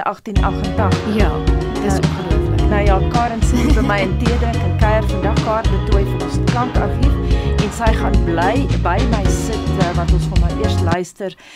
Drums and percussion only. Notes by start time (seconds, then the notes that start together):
0.36 kick, closed hi-hat
0.64 closed hi-hat
0.92 snare, clap, closed hi-hat
1.20 kick, closed hi-hat
1.47 kick, closed hi-hat
1.61 closed hi-hat
1.75 closed hi-hat
2.03 snare, clap, closed hi-hat
2.31 kick, closed hi-hat
2.59 kick, closed hi-hat
2.86 kick, closed hi-hat
3.14 snare, clap, closed hi-hat
3.42 kick, closed hi-hat
3.70 kick, closed hi-hat
3.98 closed hi-hat
4.26 snare, clap, closed hi-hat
4.54 closed hi-hat
4.81 kick, closed hi-hat
5.09 closed hi-hat
5.37 snare, clap, closed hi-hat
5.65 kick, closed hi-hat
5.92 kick, closed hi-hat
6.20 closed hi-hat
6.47 snare, clap, closed hi-hat
6.75 kick, closed hi-hat
7.03 kick, closed hi-hat
7.31 kick, closed hi-hat
7.58 snare, clap, closed hi-hat
7.87 kick, closed hi-hat
8.14 kick, closed hi-hat
8.42 closed hi-hat
8.56 closed hi-hat
8.70 snare
8.98 snare
9.12 snare
9.25 kick, crash
9.39 closed hi-hat
9.53 closed hi-hat
9.67 closed hi-hat
9.81 snare, clap
9.95 closed hi-hat
10.08 kick, closed hi-hat
10.22 closed hi-hat
10.36 kick, closed hi-hat
10.50 closed hi-hat
10.64 closed hi-hat
10.78 closed hi-hat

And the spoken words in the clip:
1888. Ja, dis Nou- ongelooflik. Nou nee. ja, Karen sit hier by my in tee drink en kuier vandag Karen de Tooi van ons klankargief en sy gaan bly by my sit uh, want ons wil nou eers luister